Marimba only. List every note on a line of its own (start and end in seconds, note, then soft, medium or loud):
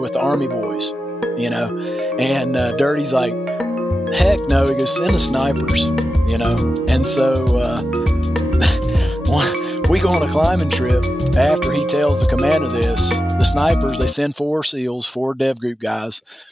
0.20 0.33 F4 medium
0.51 0.58 D#5 medium
0.63 0.79 D#4 medium
1.23 1.39 A#4 medium
1.69 1.82 F4 medium
1.99 2.06 D#5 medium
2.12 2.28 D#4 medium
2.71 2.87 A#4 medium
3.17 3.30 F4 medium
3.47 3.55 D#5 medium
3.61 3.70 A#3 medium
3.77 3.90 F4 medium
4.07 4.19 A#4 medium
4.20 4.36 D#4 loud
4.96 5.08 F4 loud
5.09 5.19 D#4 loud
5.56 5.63 F#4 medium
5.68 5.84 D#4 medium
6.45 6.56 F4 loud
6.58 6.67 D#4 loud
7.04 7.11 F#4 medium
7.17 7.33 D#4 loud
7.93 8.05 F4 loud
8.07 8.16 D#4 loud
8.53 8.60 F#4 medium
8.66 8.82 D#4 loud
9.41 9.53 F4 loud
9.54 9.64 D#4 loud
10.01 10.08 F4 medium
10.14 10.30 D#4 loud
10.90 11.02 F4 loud
11.03 11.13 D#4 medium
11.49 11.57 F4 medium
11.62 11.78 D#4 loud
12.39 12.50 F4 loud
12.52 12.61 D#4 loud
12.98 13.05 F4 medium
13.11 13.27 D#4 loud
13.70 13.86 D#4 loud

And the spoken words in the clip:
with the army boys. You know, and uh, Dirty's like, "Heck no!" He goes, "Send the snipers." You know, and so uh, we go on a climbing trip after he tells the commander this. The snipers, they send four SEALs, four Dev Group guys,